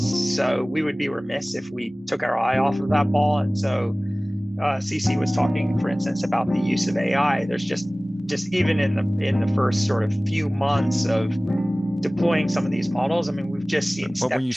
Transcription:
X:1
M:4/4
L:1/8
Q:"Swing 16ths" 1/4=84
K:Bbmix
V:1 name="Tine electric piano"
[B,,G,CDEF]4 z3 [B,,G,CDG] | [A,,G,B,CE]4 z2 [=A,,^F,_C=CE^f] [A,,F,_C=CEd] | [B,,F,G,CD]2 [B,,F,G,CD]4 z2 | [A,,G,B,CE]2 [A,,G,B,CE]4 [=A,,^F,_C=CE]2 |
[B,,F,G,C_D=D]2 [B,,F,G,CD]4 z2 |]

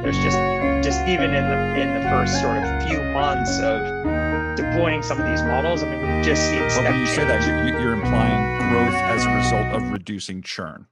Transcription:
X:1
M:7/8
L:1/16
Q:1/4=105
K:Ebm
V:1 name="Oboe"
d6 z2 f4 z2 | g2 a2 g2 e2 g6 | =g6 z2 g4 z2 | e8 =g4- g/2 z d/2 |
c4 c2 d2 e4 z2 |]
V:2 name="Cello"
G4 F8- F2- | F12 z2 | E4 F2 E4 =G4- | =G12- G2 |
G12- G2 |]
V:3 name="Grand piano"
D2 G2 D2 G2 D2 A2 D2 | G2 D2 B2 D2 G2 D2 A2 | E2 B2 E2 B2 E2 B2 E2 | =G2 E2 B2 E2 B2 E2 B2 |
C2 G2 C2 G2 C2 G2 C2 |]
V:4 name="Double bass" clef=bass
G,,,4 D,,4 G,,,6 | G,,,4 D,,4 G,,,6 | E,,4 B,,,4 E,,6 | E,,4 B,,,4 E,,6 |
C,,4 G,,4 C,,6 |]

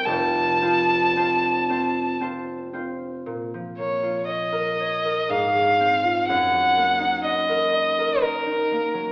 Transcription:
X:1
M:3/4
L:1/16
Q:1/4=60
K:Bbm
V:1 name="Violin"
=a8 z4 | z2 d2 e4 f4 | g4 e4 B4 |]
V:2 name="Harp"
[F,,,F,,C]2 [CFc]2 [CFc]2 [CFc]2 [CFc]2 [CFc]2 | B,, F, B, F d B d B A,, A, C F | G,, G, B, E e B e B e E B, G, |]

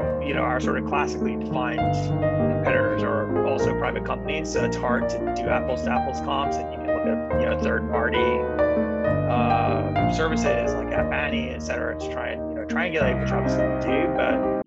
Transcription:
X:1
M:2/4
L:1/16
Q:1/4=67
K:Eb
V:1 name="Grand piano"
c4 z4 | f2 e2 c3 A | B4 B2 d f | e2 g2 f2 e2 |
c3 =A _c2 d2 | e2 g2 f2 d2 | e4 z4 | (3e2 G2 e2 (3G2 g2 G2 |]
V:2 name="Grand piano"
(3E,,2 E,2 =A,2 (3_G2 A,2 E,2 | (3G,,,2 E,2 [B,G]2 (3A,,,2 A,2 [CF]2 | (3B,,,2 G,2 [EG]2 (3B,,,2 B,2 [DF]2 | (3E,,2 B,2 E2 (3G2 E2 B,2 |
(3E,,2 =A,2 E2 (3_G2 E2 A,2 | (3G,,,2 B,2 [EG]2 (3B,,,2 B,2 [DA]2 | (3E,,2 B,2 E2 (3G2 E2 B,2 | C,,2 [CE]2 [CE]2 [CE]2 |]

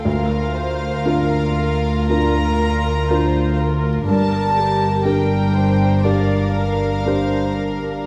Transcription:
X:1
M:4/4
L:1/8
Q:1/4=60
K:Bblyd
V:1 name="Violin section"
f4 b3 z | a2 g2 f4 |]
V:2 name="Viola section"
B c B B B2 c B | B G B c d B c B |]
V:3 name="Violin section"
[FB]8 | [DB]8 |]
V:4 name="Felt piano"
D,,2 [DFB]2 [DFB]2 [DFB]2 | G,,2 [DGB]2 [DGB]2 [DGB]2 |]
V:5 name="Cello section" clef=bass
D,,8 | G,,8 |]
V:6 name="Double bass section" clef=bass
D,,8 | G,,,8 |]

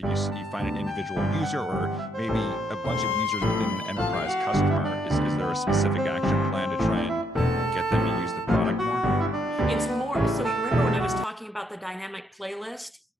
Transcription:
X:1
M:4/4
L:1/16
Q:1/4=107
K:G
V:1 name="Violin"
z16 | z4 c'4 b4 a =f3 | z16 | z16 |
z16 |]
V:2 name="Bandoneon"
d2 a4 g4 f4 e c- | c6- c z4 z [=F=f] [Gg] [^F^f]2- | [Ff] [Ee] [Dd]4 [B,B]2 [Dd]2 [Cc]4 [Cc]2- | [Cc] [Dd] [Ee]2 [Aa]8 [=F=f] [Gg] [^F^f]2- |
[Ff] [Ee] [Dd]4 [B,B]2 [^C^c]2 [Aa]4 [Ff]2 |]
V:3 name="Grand piano" clef=bass
[G,,,G,,D,G,B,G]2 z2 [D,,D,G,B,G]2 z2 [G,,,G,,E,G,CG]2 z2 [G,,,G,,E,G,CG]2 z2 | [A,,,A,,E,A,CA]2 z2 [E,,,E,,E,A,CA]2 z2 [A,,,A,,=F,A,CA]2 z2 [A,,,A,,F,A,CA]2 z2 | [G,,,G,,D,G,B,G]2 z2 [D,,D,G,B,G]2 z2 [G,,,G,,E,G,CG]2 z2 [G,,,G,,E,G,CG]2 z2 | [A,,,A,,E,A,CA]2 z2 [E,,,E,,E,A,CA]2 z2 [A,,,A,,=F,A,CA]2 z2 [A,,,A,,F,A,CA]2 z2 |
[G,,,G,,D,G,B,G]2 z2 [D,,D,G,B,G]2 z2 [A,,,A,,^C,G,A,E]2 z2 [E,,,E,,C,G,A,E]2 z/2 B,,,/2 =C,,/2 ^C,,/2 |]
V:4 name="Double bass" clef=bass
G,,,2 z2 D,,2 z2 G,,,2 z2 G,,,2 z2 | A,,,2 z2 E,,,2 z2 A,,,2 z2 A,,,2 z2 | G,,,2 z2 D,,2 z2 G,,,2 z2 G,,,2 z2 | A,,,2 z2 E,,,2 z2 A,,,2 z2 A,,,2 z2 |
G,,,2 z2 D,,2 z2 A,,,2 z2 E,,,2 C,,2 |]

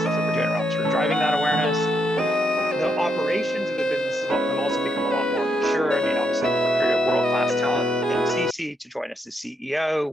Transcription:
X:1
M:4/4
L:1/16
Q:1/4=113
K:C#m
V:1 name="Alto saxophone"
d4 c4 f4 A4 | d4 ^B2 B6 B4 | c6 B2 G4 c4 | e6 d2 B4 G2 B2 |]
V:2 name="Grand piano"
[E,A,CA]6 [E,A,CA]4- [E,A,CA] [E,A,CA]4- [E,A,CA] | [F,^B,DG]3 [F,B,DG]2 [F,B,DG]8 z3 | [G,B,CEB]3 [G,B,CEB]2 [G,B,CEB]4- [G,B,CEB] [G,B,CEB]3 [G,B,CEB]3 | [B,,G,B,EFB]3 [B,,G,B,EFB]2 [B,,G,B,EFB]4- [B,,G,B,EFB] [B,,G,B,EFB]3 [B,,G,B,EFB]3 |]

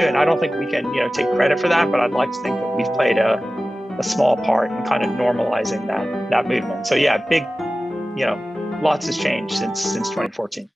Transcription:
X:1
M:4/4
L:1/8
Q:1/4=187
K:G
V:1 name="Vibraphone"
[FBdf]2 [DGBd]2 z3 [FBdf]- | [FBdf]2 [DGBd]2 z3 [Begb]- | [K:C] [Begb]2 [Gdeg]2 z4 | z ^f2 e f2 _a =a |
z8 | z f2 _e f2 ^f _a | z8 | z a2 g a2 b _d' |]
V:2 name="Grand piano"
[G,Af] [Ddd']2 [Ggg']2 [B,Bb]2 [Ggg'] | [G,Bf]2 [B,Bb] [G,Gg]2 [B,Bb]2 [G,Gg] | [K:C] z [B,,Bc]2 [G,Gg]2 [B,Bc] [G,Gg]2 | [^F,^F^f] [A,Ac]2 [A,AB]2 [A,AB]2 [G,Gg]- |
[G,Gg] [B,Bd]2 [G,Gg]2 [B,Bd] [G,Gg]2 | [_G,_G_g] [_B,_B_d]2 [Cc_e]2 [Cce]2 [F,Ff]- | [F,Ff] [_A,_Ac]2 [F,Ff]2 [A,Ac] [F,Ff]2 | [E,Ee] [G,GB]2 [G,GA]2 [G,GA]2 [F,Ff] |]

